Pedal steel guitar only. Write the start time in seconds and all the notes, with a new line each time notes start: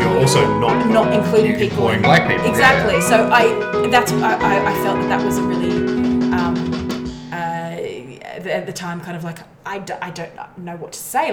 Already playing: F#4 A#4
0.22 G#4 B4
2.04 C#5 F#5
2.25 B4 D#5
2.59 A#4 C#5
2.72 A#4 C#5
2.93 B4 D#5
4.41 B4